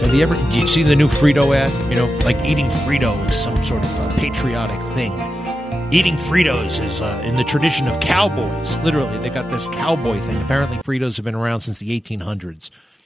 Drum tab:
TB |x-x-x-x-x---x-x-|x-x-x-x-x---x-x-|----------------|----------------|
SD |----o-------o---|----o-------o---|----------------|----------------|
FT |o-----o----o-o--|o-----o----o-oo-|----------------|----------------|
BD |o-------o-------|o-------o-o-----|----------------|----------------|

TB |----------------|
SD |----------------|
FT |----------------|
BD |----------------|